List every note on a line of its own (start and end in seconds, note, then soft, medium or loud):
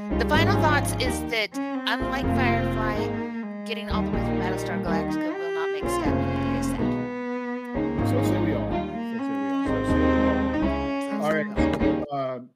0.00 0.12 G#3 medium
0.10 0.30 C#2 medium
0.10 0.30 C#2 soft
0.10 0.30 C#3 soft
0.10 0.30 F3 soft
0.10 0.61 G3 medium
0.10 0.30 G#3 soft
0.10 0.30 C#4 soft
0.10 0.30 D#4 soft
0.10 0.30 F4 soft
0.32 1.02 G#1 medium
0.32 1.01 G#2 medium
0.32 1.00 C#3 medium
0.32 1.01 F3 medium
0.32 1.02 G#3 medium
0.32 1.02 C#4 medium
0.32 1.02 D#4 medium
0.32 1.02 F4 medium
0.36 1.03 D#4 medium
0.60 1.06 F3 medium
1.04 1.25 D#2 medium
1.04 1.26 D#2 medium
1.04 1.26 D#3 medium
1.04 1.25 G3 soft
1.04 1.25 A#3 soft
1.04 1.26 A#3 soft
1.04 1.25 D#4 soft
1.04 1.26 G4 medium
1.04 1.26 G4 soft
1.53 1.77 C#4 medium
1.75 2.25 C4 medium
1.99 2.20 A#1 soft
1.99 2.21 A#1 medium
1.99 2.20 A#2 soft
1.99 2.20 C3 soft
1.99 2.20 F3 soft
1.99 2.20 A#3 soft
1.99 2.20 C4 soft
1.99 2.20 F4 soft
1.99 2.20 F4 medium
2.22 2.91 F1 medium
2.22 2.92 F1 medium
2.22 2.92 F2 medium
2.22 2.91 C3 medium
2.22 2.91 F3 medium
2.22 2.91 A#3 medium
2.22 2.50 A#3 medium
2.22 2.92 A#3 medium
2.22 2.92 C4 medium
2.22 2.92 F4 medium
2.22 2.93 F4 medium
2.48 2.94 C4 medium
2.94 3.15 G#1 medium
2.94 3.15 G#2 medium
2.94 3.15 D#3 soft
2.94 3.15 G#3 soft
2.94 3.15 G#3 medium
2.94 3.15 A#3 soft
2.94 3.45 A#3 medium
2.94 3.15 A#3 soft
2.94 3.15 D#4 medium
2.94 3.15 G#4 soft
3.43 3.91 G#3 medium
3.89 4.10 D#2 soft
3.89 4.10 D#2 medium
3.89 4.10 D#3 soft
3.89 4.10 G3 soft
3.89 4.15 G3 medium
3.89 4.10 A#3 soft
3.89 4.11 D#4 soft
3.89 4.11 G4 soft
4.11 4.82 A#1 medium
4.11 4.82 A#2 medium
4.11 4.81 D#3 medium
4.11 4.82 G3 medium
4.11 4.82 A#3 medium
4.11 4.40 A#3 medium
4.11 4.83 A#3 medium
4.11 4.82 D#4 medium
4.11 4.83 G4 medium
4.38 4.85 G3 medium
4.85 5.06 D#2 soft
4.85 5.06 D#2 medium
4.85 5.06 D#3 soft
4.85 5.11 D#3 medium
4.85 5.06 G3 soft
4.85 5.06 A#3 soft
4.85 5.06 D#4 medium
4.85 5.06 G4 soft
5.10 5.35 D#4 medium
5.34 5.82 G4 medium
5.81 6.03 A#1 soft
5.81 6.03 A#1 medium
5.81 6.03 A#2 soft
5.81 6.02 C#3 soft
5.81 6.02 A#3 soft
5.81 6.03 A#3 soft
5.81 6.03 C4 soft
5.81 6.03 C#4 soft
5.81 6.03 F4 soft
5.81 6.09 F4 loud
6.04 6.74 F1 medium
6.04 6.75 F1 medium
6.04 6.75 F2 medium
6.04 6.74 C#3 medium
6.04 6.75 A#3 medium
6.04 6.79 C#4 medium
6.04 6.75 C5 medium
6.08 6.76 F4 medium
6.79 6.99 B1 medium
6.79 6.99 B2 medium
6.79 6.99 D#3 soft
6.79 6.99 G#3 soft
6.79 6.99 B3 soft
6.79 7.77 B3 medium
6.79 6.99 B3 soft
6.79 6.99 D#4 medium
6.79 6.99 F#4 soft
7.74 7.94 C#2 soft
7.74 7.95 C#2 medium
7.74 7.95 C#3 soft
7.74 7.94 D#3 soft
7.74 7.95 F3 soft
7.74 7.95 G#3 soft
7.74 8.25 A#3 medium
7.74 7.95 C#4 soft
7.74 7.95 D#4 soft
7.74 7.95 F4 soft
7.95 8.66 G#1 medium
7.95 8.67 G#1 medium
7.95 8.66 G#2 medium
7.95 8.65 D#3 medium
7.95 8.66 F3 medium
7.95 8.66 G#3 medium
7.95 8.67 C#4 medium
7.95 8.67 D#4 medium
8.00 8.67 F4 medium
8.23 8.71 G#3 medium
8.68 8.89 D#2 medium
8.68 8.90 D#2 medium
8.68 8.89 D#3 medium
8.68 8.90 G3 soft
8.68 8.90 A#3 soft
8.68 8.90 D#4 soft
8.68 8.90 F4 medium
8.94 9.20 A#3 medium
9.19 9.67 C#4 loud
9.65 9.85 G#1 soft
9.65 9.86 G#1 medium
9.65 9.85 G#2 soft
9.65 9.85 C3 soft
9.65 9.85 D#3 soft
9.65 9.85 G#3 soft
9.65 9.86 G#3 soft
9.65 10.55 C4 loud
9.65 9.86 C4 soft
9.65 9.85 D#4 soft
9.65 9.86 D#4 soft
9.86 10.57 D#1 medium
9.86 10.57 D#2 medium
9.86 10.58 D#2 medium
9.86 10.56 C3 medium
9.86 10.57 D#3 medium
9.86 10.57 G#3 medium
9.86 10.58 G#3 medium
9.86 10.58 C4 medium
9.86 10.58 D#4 medium
9.90 10.58 D#4 medium
10.53 10.65 D#4 medium
10.60 10.81 C#2 medium
10.60 10.81 C#3 medium
10.60 10.81 E3 soft
10.60 10.81 G#3 soft
10.60 10.81 C#4 soft
10.60 11.12 C#4 loud
10.60 10.81 E4 soft
10.60 10.81 E4 medium
11.11 11.56 G#3 medium
11.56 11.75 D#2 medium
11.56 11.71 C#3 medium
11.56 11.71 D#3 medium
11.56 11.71 G3 medium
11.56 11.72 A#3 medium
11.56 11.72 C#4 medium
11.56 11.72 D#4 medium
11.79 11.98 D#2 medium
11.79 11.95 C#3 medium
11.79 11.95 D#3 medium
11.79 11.95 G3 medium
11.79 11.95 A#3 medium
11.79 11.96 A#3 medium
11.79 11.96 C#4 medium
11.79 11.96 D#4 medium